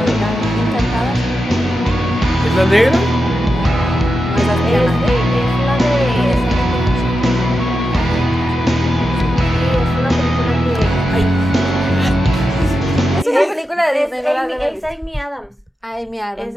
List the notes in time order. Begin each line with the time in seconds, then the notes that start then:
Already playing: A2 E3 A3 C#4 E4 C#5 A5 C#6
0.06 A1 A2 E3 A3, snare, ride
0.42 A1 A2 E3 A3 C#4 E4, ride
0.77 B1 B2 D#3 F#3 B3 D#4 B4 F#5 B5, kick, ride
0.82 B3 D#4
1.14 B1 B2 F#3 B3, ride
1.50 F#1 B2 F#3 B3, snare, ride
1.85 F#2 B2 D#3 F#3 B3 D#4 C#5, kick, ride
2.21 E1 E2 B2 E3 G#3 B3 D#4 B4 G#5 B5, kick, crash
2.58 E1
2.91 E1 E2 B2 E3 G#3 B3 D#4, snare, crash
3.28 B1 B2 E3
3.47 kick
3.63 E1 E2 B2 E3 G#3 B3 D#4 E5, kick, crash
4.01 kick
4.34 E1 E2 B2 E3 G#3 B3 D#4 D#5, snare, crash
4.71 A#1 B2 E3
5.05 B1 B2 E3 F#3 B3 E4, kick, crash
5.09 B4 C#5 F#5
5.44 B1
5.77 B1 B2 E3 F#3 B3 E4 B4, snare, crash
6.13 B1 F#3 B3
6.33 kick
6.50 E2 B2 E3 F#3 B3 E4, kick, crash
6.87 B1, kick
7.21 B1 B2 E3 F#3 B3 E4, snare, crash
7.26 B3
7.58 B1 F#3 B3 C#5
7.92 E1 E2 B2 E3 G#3 B3 D#4 B4 G#5, kick, crash
7.96 B2 E3
8.30 E1
8.65 E1 E2 B2 E3 G#3 B3 D#4, snare, crash
8.69 E3
9.02 B1 B2 E3
9.20 kick
9.36 E1 E2 B2 E3 G#3 B3 D#4, kick, crash
9.40 E5
9.74 kick
10.10 E1 E2 B2 E3 G#3 B3 D#4 D#5, snare, crash
10.46 E1 B2 E3 E5
10.81 F#1 F#2 C#3 E3 F#3 C#5 F#5 A5, kick, crash
10.85 C#3 F#3 A3 E4 F#5
11.17 F#1
11.52 F#1 F#2 C#3 E3 A3, snare, crash
11.56 F#3 E4
11.89 F#1 C#3 F#3
12.08 kick
12.26 B1 F#2 C#3 E3 F#3 A3 E4, kick, crash
12.62 F#1, kick
12.80 snare
12.96 F#1 F#2 C#3 E3 F#3 A3 E4, snare, crash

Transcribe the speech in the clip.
Encantada. Encantada se llama la película. ¿Es la negra? No, No. no esa es Tiana. Es, eh, es la de... Donde sale Derek Shepard, pero Ajá. de príncipe. Sí. Sí, es una película que... Ay, ay, ¿quién- quién- Es una película de es Disney, la Amy, es haber Amy Adams.